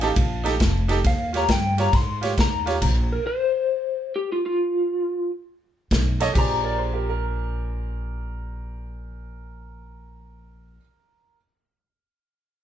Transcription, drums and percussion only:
0.01 snare soft
0.01 ride medium
0.16 kick medium
0.16 ride medium
0.46 snare soft
0.46 ride medium
0.60 kick medium
0.60 snare loud
0.60 ride medium
0.89 snare soft
0.89 ride medium
1.04 kick medium
1.04 snare soft
1.04 ride medium
1.34 snare soft
1.34 ride medium
1.48 kick medium
1.48 snare loud
1.48 ride medium
1.78 snare soft
1.78 ride medium
1.93 kick medium
1.93 snare soft
1.93 ride medium
2.23 snare soft
2.23 ride medium
2.38 kick medium
2.38 snare medium
2.38 ride medium
2.67 snare soft
2.67 ride medium
2.82 kick medium
2.82 crash medium
2.82 ride medium
5.91 kick medium
5.91 snare medium
5.91 ride medium
6.20 snare soft
6.20 ride medium
6.35 kick medium
6.35 crash medium

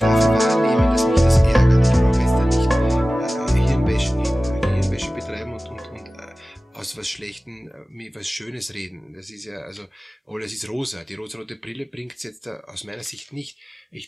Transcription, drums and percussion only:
0.21 shaker medium
0.40 shaker medium
0.50 shaker soft
0.79 kick medium
0.98 shaker medium
1.17 shaker medium
1.36 kick loud
1.36 shaker soft
1.55 cross-stick medium
1.84 shaker medium
1.94 kick loud
1.94 shaker medium
2.13 shaker soft
2.52 shaker medium
2.71 cross-stick medium
2.71 shaker medium
2.90 shaker soft
3.29 shaker medium
3.48 shaker medium
3.67 shaker soft
3.86 kick medium
4.05 shaker medium
4.25 shaker medium
4.44 shaker soft
4.63 cross-stick medium
4.82 shaker medium
5.02 shaker medium
5.21 shaker soft
5.59 shaker medium
5.78 cross-stick medium
5.78 shaker medium
5.98 shaker soft
6.36 shaker medium
6.55 shaker medium
6.75 shaker soft
6.94 kick medium
7.13 shaker medium
7.32 shaker medium
7.52 kick loud
7.52 shaker soft
7.71 cross-stick medium
7.90 shaker medium

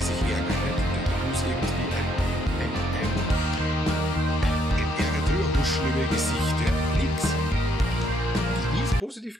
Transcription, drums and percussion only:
0.21 kick medium
0.21 open hi-hat medium
0.50 snare loud
0.50 open hi-hat medium
0.78 kick medium
0.78 open hi-hat soft
1.06 kick loud
1.06 open hi-hat medium
1.35 open hi-hat medium
1.63 snare loud
1.63 open hi-hat medium
1.91 open hi-hat medium
2.18 kick medium
2.18 open hi-hat medium
2.47 kick medium
2.47 open hi-hat medium
2.75 snare medium
3.02 snare medium
3.16 snare medium
3.30 kick loud
3.30 crash loud
3.86 snare loud
3.86 open hi-hat medium
4.43 kick loud
4.43 open hi-hat medium
4.71 kick medium
4.99 snare loud
4.99 open hi-hat medium
5.27 kick medium
5.55 kick loud
5.55 open hi-hat medium
6.11 snare loud
6.11 open hi-hat medium
6.67 kick loud
6.67 open hi-hat medium
6.95 kick medium
7.24 snare loud
7.24 open hi-hat medium
7.52 kick medium
7.80 kick loud
7.80 open hi-hat medium
8.35 snare loud
8.35 open hi-hat medium
8.92 kick loud
8.92 open hi-hat medium

